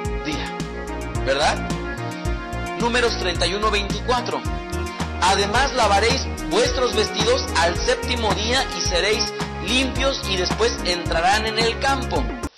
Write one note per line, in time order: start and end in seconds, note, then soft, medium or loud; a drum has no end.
0.00 4.41 F3 medium
0.00 4.41 A#3 medium
0.00 4.41 C#4 medium
0.00 0.91 G#4 loud
0.05 0.17 A#1 loud
0.05 0.14 A#3 loud
0.05 kick loud
0.05 closed hi-hat medium
0.19 0.28 C#4 medium
0.32 0.44 A#1 loud
0.32 0.42 F4 medium
0.32 closed hi-hat medium
0.46 0.55 A#4 medium
0.46 closed hi-hat medium
0.60 0.83 A#1 medium
0.60 0.69 A#3 medium
0.60 snare loud
0.60 closed hi-hat medium
0.74 0.83 C#4 loud
0.87 1.11 A#1 loud
0.87 0.93 A#3 medium
0.87 1.16 D#4 medium
0.87 closed hi-hat medium
1.01 1.10 A#4 medium
1.01 closed hi-hat medium
1.15 1.27 A#2 loud
1.15 1.24 A#3 loud
1.15 1.41 F4 loud
1.15 kick loud
1.15 closed hi-hat loud
1.29 1.38 C#4 medium
1.42 1.66 A#1 medium
1.42 1.99 F4 loud
1.42 1.52 F4 medium
1.42 closed hi-hat medium
1.56 1.65 A#4 medium
1.56 closed hi-hat medium
1.70 1.93 A#1 medium
1.70 1.79 A#3 medium
1.70 snare loud
1.70 closed hi-hat loud
1.84 1.93 C#4 loud
1.98 2.09 A#2 medium
1.98 2.03 A#3 medium
1.98 2.26 D#4 medium
1.98 closed hi-hat medium
2.11 2.20 A#4 medium
2.11 closed hi-hat medium
2.25 2.37 A#1 loud
2.25 2.34 A#3 loud
2.25 2.52 F4 loud
2.25 kick loud
2.25 closed hi-hat medium
2.39 2.48 C#4 medium
2.52 2.64 A#1 loud
2.52 2.62 F4 medium
2.52 3.09 F4 loud
2.52 closed hi-hat medium
2.66 2.76 A#4 medium
2.66 closed hi-hat medium
2.80 3.03 A#1 medium
2.80 2.89 A#3 medium
2.80 snare loud
2.80 closed hi-hat medium
2.94 3.03 C#4 loud
3.08 3.31 A#1 loud
3.08 3.13 A#3 medium
3.08 3.33 F#4 medium
3.08 closed hi-hat medium
3.21 3.31 A#4 medium
3.21 closed hi-hat medium
3.35 3.47 A#2 loud
3.35 3.44 A#3 loud
3.35 3.86 F4 medium
3.35 kick loud
3.35 closed hi-hat loud
3.49 3.58 C#4 medium
3.62 3.86 A#1 medium
3.62 3.72 F4 medium
3.62 closed hi-hat medium
3.76 3.86 A#4 medium
3.76 closed hi-hat medium
3.90 4.14 A#1 medium
3.90 3.99 A#3 medium
3.90 snare loud
3.90 closed hi-hat medium
4.04 4.13 C#4 loud
4.17 4.29 A#2 medium
4.17 4.23 A#3 medium
4.17 4.43 D#4 medium
4.17 closed hi-hat medium
4.31 4.41 A#4 medium
4.31 closed hi-hat medium
4.45 4.57 D#2 medium
4.45 8.82 F#3 medium
4.45 4.54 A#3 loud
4.45 6.63 A#3 medium
4.45 8.82 D#4 medium
4.45 4.71 F4 loud
4.45 kick loud
4.45 closed hi-hat medium
4.45 shaker soft
4.59 4.68 D#4 medium
4.72 4.84 D#2 loud
4.72 5.24 F4 loud
4.72 4.82 F#4 medium
4.72 closed hi-hat medium
4.72 shaker medium
4.86 4.96 A#4 medium
4.86 closed hi-hat medium
4.86 shaker soft
5.00 5.24 D#2 medium
5.00 5.09 A#3 medium
5.00 snare loud
5.00 clap medium
5.00 closed hi-hat medium
5.00 shaker soft
5.14 5.23 D#4 loud
5.28 5.51 D#2 loud
5.28 5.33 A#3 medium
5.28 5.56 G#4 loud
5.28 closed hi-hat medium
5.28 shaker medium
5.41 5.51 A#4 medium
5.41 closed hi-hat medium
5.41 shaker soft
5.55 5.67 D#1 loud
5.55 5.64 A#3 loud
5.55 6.07 A#4 loud
5.55 kick loud
5.55 closed hi-hat medium
5.55 shaker soft
5.69 5.78 D#4 medium
5.83 6.06 D#2 medium
5.83 5.92 F#4 medium
5.83 closed hi-hat medium
5.83 shaker medium
5.96 6.06 A#4 medium
5.96 closed hi-hat medium
5.96 shaker soft
6.10 6.34 D#2 loud
6.10 6.19 A#3 medium
6.10 snare loud
6.10 clap loud
6.10 closed hi-hat medium
6.10 shaker soft
6.24 6.33 D#4 loud
6.38 6.50 D#1 medium
6.38 6.43 A#3 medium
6.38 6.50 D#4 medium
6.38 closed hi-hat medium
6.38 shaker medium
6.51 6.61 A#4 medium
6.51 closed hi-hat medium
6.51 shaker soft
6.65 6.77 D#2 loud
6.65 6.74 A#3 loud
6.65 8.83 C4 medium
6.65 6.84 F#4 loud
6.65 kick loud
6.65 closed hi-hat medium
6.65 shaker soft
6.79 6.88 D#4 medium
6.86 6.93 G#4 medium
6.93 7.05 D#2 loud
6.93 7.02 F#4 medium
6.93 7.50 F#4 loud
6.93 closed hi-hat medium
6.93 shaker medium
7.07 7.16 A#4 medium
7.07 closed hi-hat medium
7.07 shaker soft
7.20 7.44 D#2 medium
7.20 7.29 A#3 medium
7.20 snare loud
7.20 clap medium
7.20 closed hi-hat medium
7.20 shaker soft
7.34 7.43 D#4 loud
7.48 7.71 D#2 loud
7.48 7.53 A#3 medium
7.48 7.74 G#4 loud
7.48 closed hi-hat medium
7.48 shaker medium
7.61 7.71 A#4 medium
7.61 closed hi-hat medium
7.61 shaker soft
7.75 7.87 D#1 loud
7.75 7.85 A#3 loud
7.75 8.27 A#4 loud
7.75 kick loud
7.75 closed hi-hat medium
7.75 shaker soft
7.89 7.98 D#4 medium
8.03 8.26 D#2 medium
8.03 8.12 F#4 medium
8.03 closed hi-hat medium
8.03 shaker medium
8.16 8.26 A#4 medium
8.16 closed hi-hat medium
8.16 shaker soft
8.30 8.54 D#2 medium
8.30 8.40 A#3 medium
8.30 snare loud
8.30 clap medium
8.30 closed hi-hat medium
8.30 shaker soft
8.44 8.53 D#4 loud
8.58 8.70 D#1 medium
8.58 8.63 A#3 medium
8.58 9.72 G#4 loud
8.58 closed hi-hat medium
8.58 shaker medium
8.72 8.81 A#4 medium
8.72 closed hi-hat medium
8.72 shaker soft
8.85 8.97 C#2 loud
8.85 12.47 C#3 medium
8.85 12.47 G#3 medium
8.85 8.95 G#3 loud
8.85 12.47 C#4 medium
8.85 kick loud
8.85 closed hi-hat medium
8.85 shaker soft
8.99 9.08 C#4 medium
9.13 9.25 C#2 loud
9.13 9.22 F4 medium
9.13 closed hi-hat medium
9.13 shaker medium
9.27 9.36 G#4 medium
9.27 closed hi-hat medium
9.27 shaker soft
9.40 9.64 C#2 medium
9.40 9.50 G#3 medium
9.40 snare loud
9.40 clap medium
9.40 closed hi-hat medium
9.40 shaker soft
9.54 9.63 C#4 loud
9.68 9.92 C#2 loud
9.68 9.74 G#3 medium
9.68 9.97 D#4 medium
9.68 closed hi-hat medium
9.68 shaker medium
9.82 9.91 G#4 medium
9.82 closed hi-hat medium
9.82 shaker soft
9.96 10.07 G#1 loud
9.96 10.05 G#3 loud
9.96 10.08 F4 loud
9.96 kick loud
9.96 closed hi-hat medium
9.96 shaker soft
10.09 10.19 C#4 medium
10.23 10.47 C#2 medium
10.23 10.80 F4 loud
10.23 10.32 F4 medium
10.23 closed hi-hat medium
10.23 shaker medium
10.37 10.46 G#4 medium
10.37 closed hi-hat medium
10.37 shaker soft
10.51 10.74 C#2 medium
10.51 10.60 G#3 medium
10.51 snare loud
10.51 clap loud
10.51 closed hi-hat medium
10.51 shaker soft
10.64 10.74 C#4 loud
10.78 10.90 G#1 medium
10.78 10.84 G#3 medium
10.78 11.07 D#4 medium
10.78 closed hi-hat medium
10.78 shaker medium
10.92 11.01 G#4 medium
10.92 closed hi-hat medium
10.92 shaker soft
11.06 11.18 C#2 loud
11.06 11.15 G#3 loud
11.06 11.34 F4 loud
11.06 kick loud
11.06 closed hi-hat medium
11.06 shaker soft
11.20 11.29 C#4 medium
11.33 11.45 C#2 loud
11.33 11.42 F4 medium
11.33 11.90 F#4 loud
11.33 closed hi-hat medium
11.33 shaker medium
11.47 11.56 G#4 medium
11.47 closed hi-hat medium
11.47 shaker soft
11.61 11.84 C#2 medium
11.61 11.70 G#3 medium
11.61 snare loud
11.61 clap loud
11.61 closed hi-hat medium
11.61 shaker soft
11.75 11.84 C#4 loud
11.88 12.12 C#2 loud
11.88 11.94 G#3 medium
11.88 12.47 F4 loud
11.88 closed hi-hat medium
11.88 shaker medium
12.02 12.11 G#4 medium
12.02 closed hi-hat medium
12.02 shaker soft
12.16 12.28 G#1 loud
12.16 12.25 G#3 loud
12.16 kick loud
12.16 closed hi-hat loud
12.16 high tom medium
12.16 shaker soft
12.29 12.39 C#4 medium
12.29 high tom medium
12.43 12.47 C#2 loud
12.43 12.47 F4 medium
12.43 closed hi-hat medium
12.43 high tom medium
12.43 shaker medium